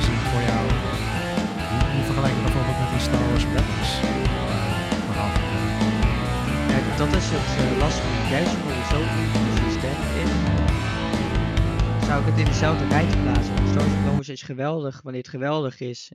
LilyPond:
<<
  \new Staff \with { instrumentName = "Overdriven electric guitar" } { \clef bass \time 4/4 \key a \minor \tempo 4 = 135 <a, e a>8 <c g c'>4 <b, fis b>8 <a, e a>8 <f c' f'>8 r8 <e b e'>8 | <a, e a>4. <e b e'>4 <d a d'>4. | <a, e a>8 <c g c'>4 <b, fis b>8 <a, e a>8 <f c' f'>8 r8 <e b e'>8 | <a, e a>4. <b, fis b>4 <d a d'>8 <a, e a>8 <d a d'>8 |
<a, e a>8 <c g c'>4 <b, fis b>8 <a, e a>8 <f c' f'>8 r8 <e b e'>8 | <a, e a>4. <e b e'>4 <d a d'>4. | <a, e a>1 | <g, d g>1 | }
  \new Staff \with { instrumentName = "Overdriven electric guitar" } { \clef bass \time 4/4 \key a \minor <a, e a>8 <c g c'>4 <b, fis b>8 <a, e a>8 <f c' f'>8 r8 <e b e'>8 | <a, e a>4. <e b e'>4 <d a d'>4. | <a, e a>8 <c g c'>4 <b, fis b>8 <a, e a>8 <f c' f'>8 r8 <e b e'>8 | <a, e a>4. <b, fis b>4 <d a d'>8 <a, e a>8 <d a d'>8 |
<a, e a>8 <c g c'>4 <b, fis b>8 <a, e a>8 <f c' f'>8 r8 <e b e'>8 | <a, e a>4. <e b e'>4 <d a d'>4. | <a, e a>1 | <g, d g>1 | }
  \new Staff \with { instrumentName = "Fingered electric bass" } { \clef bass \time 4/4 \key a \minor a,,8 c,4 b,,8 a,,8 f,8 r8 e,8 | a,,4. e,4 d,4. | a,,8 c,4 b,,8 a,,8 f,8 r8 e,8 | a,,4. b,,4 d,8 a,,8 d,8 |
a,,8 c,4 b,,8 a,,8 f,8 r8 e,8 | a,,4. e,4 d,4. | a,,8 a,8 e,,8 a,,8 g,,8 a,,8 a,,8 a,8 | g,,4 g,,8 g,,8 g,8 g,8 g,,8 cis,8 | }
  \new DrumStaff \with { instrumentName = "Drums" } \drummode { \time 4/4 <cymc bd>8 hho8 <hho sn>8 <hho bd>8 hho8 hho8 <hho sn>8 hho8 | <hho bd>8 hho8 <hho sn>8 <hho bd>8 hho8 hho8 <hho sn>8 <hho bd>8 | <cymc bd>8 hho8 <hho sn>8 <hho bd>8 hho8 hho8 <hho sn>8 hho8 | <hho bd>8 hho8 <hho sn>8 <hho bd>8 hho8 hho8 <hho sn>8 hho8 |
<cymc bd>8 hho8 <hho sn>8 <cymc bd>8 r8 hho8 <hho sn>8 hho8 | <hho bd>8 hho8 <hho sn>8 <hho bd>8 hho8 hho8 sn16 tommh16 toml16 tomfh16 | <cymc bd>4 <hho sn>8 bd8 <hho bd>8 bd8 <hho sn>8. sn16 | <hho bd>4 <hho sn>8 bd8 <hho bd>8 bd8 <hho sn>4 | }
>>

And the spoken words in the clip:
zin voor jou? Of hoe, hoe vergelijk je het bijvoorbeeld met een Star Wars Rebels qua verhaalvertelling? Ja, dat is het uh, lastig, om, juist omdat het zo inconsistent is, mhm. Zou ik het in dezelfde rijtje plaatsen. Want Star Wars Clone Wars is geweldig wanneer het geweldig is.